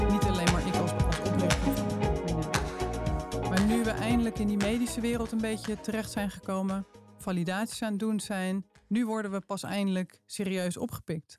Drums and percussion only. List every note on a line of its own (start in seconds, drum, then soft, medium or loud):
0.10 closed hi-hat medium
0.22 kick medium
0.22 closed hi-hat medium
0.35 closed hi-hat medium
0.48 kick loud
0.48 clap loud
0.48 closed hi-hat medium
0.61 closed hi-hat medium
0.74 closed hi-hat loud
0.87 closed hi-hat medium
1.00 kick loud
1.00 closed hi-hat medium
1.12 clap soft
1.12 closed hi-hat medium
1.26 closed hi-hat medium
1.39 closed hi-hat medium
1.51 kick loud
1.51 clap loud
1.51 closed hi-hat medium
1.65 closed hi-hat medium
1.77 closed hi-hat loud
1.90 closed hi-hat medium
2.03 kick loud
2.03 closed hi-hat medium
2.16 closed hi-hat soft
2.28 closed hi-hat medium
2.42 closed hi-hat medium
2.54 kick loud
2.54 clap loud
2.54 closed hi-hat medium
2.68 closed hi-hat medium
2.80 closed hi-hat loud
2.93 closed hi-hat medium
3.06 kick loud
3.06 closed hi-hat medium
3.20 closed hi-hat medium
3.32 closed hi-hat loud
3.45 closed hi-hat medium
3.58 kick loud
3.58 clap loud
3.58 closed hi-hat medium
3.71 closed hi-hat medium
3.84 closed hi-hat loud
3.97 closed hi-hat medium
4.10 kick loud
4.10 closed hi-hat medium
4.23 closed hi-hat soft
4.36 kick medium
4.36 closed hi-hat medium
4.48 closed hi-hat soft
4.62 kick loud
4.62 clap loud
4.62 closed hi-hat medium
4.75 closed hi-hat medium
4.88 closed hi-hat medium
5.00 closed hi-hat soft
5.14 kick loud
5.14 closed hi-hat medium
5.26 clap soft
5.26 closed hi-hat medium
5.39 closed hi-hat medium
5.52 closed hi-hat soft
5.65 kick loud
5.65 clap loud
5.65 closed hi-hat medium
5.78 closed hi-hat soft
5.92 closed hi-hat medium
6.05 closed hi-hat medium
6.17 kick loud
6.17 closed hi-hat medium
6.30 closed hi-hat medium
6.43 closed hi-hat medium
6.56 closed hi-hat medium
6.69 kick loud
6.69 clap loud
6.69 closed hi-hat medium
6.82 closed hi-hat medium
6.94 closed hi-hat loud
7.08 closed hi-hat medium
7.21 kick loud
7.21 closed hi-hat medium
7.34 closed hi-hat soft
7.46 closed hi-hat medium
7.59 closed hi-hat medium
7.72 kick loud
7.72 clap loud
7.72 closed hi-hat medium
7.86 closed hi-hat medium
7.99 closed hi-hat medium
8.11 closed hi-hat medium
8.23 kick loud
8.23 closed hi-hat medium
8.37 closed hi-hat medium
8.49 kick medium
8.49 closed hi-hat medium
8.63 closed hi-hat medium
8.76 kick loud
8.76 clap loud
8.76 closed hi-hat medium
8.89 closed hi-hat medium
9.01 closed hi-hat loud
9.15 closed hi-hat medium
9.27 kick loud
9.27 closed hi-hat medium
9.40 clap soft
9.40 closed hi-hat medium
9.53 closed hi-hat medium
9.67 closed hi-hat soft
9.79 kick loud
9.79 clap loud
9.79 closed hi-hat medium
9.92 closed hi-hat medium
10.05 closed hi-hat medium
10.18 closed hi-hat medium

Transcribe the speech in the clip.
Niet alleen maar ik als, als oprichter van eh, Green Habit. Maar nu we eindelijk in die medische wereld een beetje terecht zijn gekomen, validaties aan het doen zijn. Nu worden we pas eindelijk serieus opgepikt.